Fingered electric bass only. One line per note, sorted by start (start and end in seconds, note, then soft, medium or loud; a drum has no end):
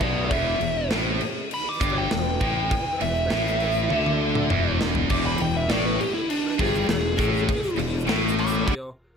0.01 0.29 B1 medium
0.31 0.59 E1 medium
0.60 0.89 E1 medium
0.91 1.19 A1 medium
1.21 muted fingered electric bass stroke soft
1.81 2.09 G1 medium
2.12 2.39 E1 medium
2.41 2.69 A1 medium
3.02 3.29 E1 medium
3.31 3.87 A1 medium
3.91 4.47 D2 medium
4.51 5.06 E1 medium
5.11 5.38 E1 medium
5.40 5.68 E1 medium
5.69 5.97 A1 medium
6.00 muted fingered electric bass stroke soft
6.60 6.87 G1 medium
6.88 7.16 E1 medium
7.18 7.46 A1 medium
7.77 8.05 E1 medium
8.07 8.63 A1 medium
8.68 8.76 D2 medium